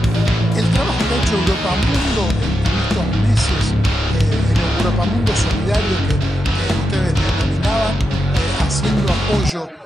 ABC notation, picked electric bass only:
X:1
M:4/4
L:1/16
Q:1/4=126
K:C#m
V:1 name="Picked electric bass" clef=bass
A,,, A,,, A,,, A,,,2 A,,, B,,,2 C,,2 E,,2 D,,2 C,, A,,, | C,,,2 C,,,2 C,,,2 C,,,2 C,,,2 G,,,2 C,,,4 | C,,,4 C,,,4 G,,,2 F,,,2 C,,,2 E,,,2 | F,,,2 F,,,2 F,,,2 F,,,2 F,,,2 C,,,2 F,,,4 |
F,,,4 F,,,4 C,,2 B,,,2 F,,,2 ^B,,,2 |]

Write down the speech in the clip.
el trabajo que ha hecho Europa Mundo en, estos meses, el Europa Mundo Solidario que, que ustedes denominaban, haciendo apoyo